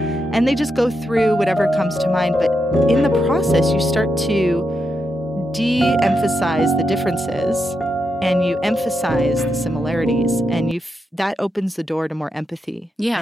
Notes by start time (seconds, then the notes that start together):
Already playing: D#2 F3 A#3 D#4 G4 G5
1.17 F5
1.57 D#5
1.96 C#5
2.34 C5
2.71 D#2 F3 A#3 C4 G#4 C#5
3.12 A#4
3.46 D#2 F3 A#3 C4 G#4 C#5
5.77 F#2 C#3 A#3 C#4 F#4 F5
6.56 F#2 C#3 A#3 C#4 F#4 F#5
7.38 C#5
7.81 F5
8.22 C#5
8.67 C5
9.09 A#1 C#3 A#3 C4 F4 C5
10.03 A#1 C#3 A#3 C4 F4 A#4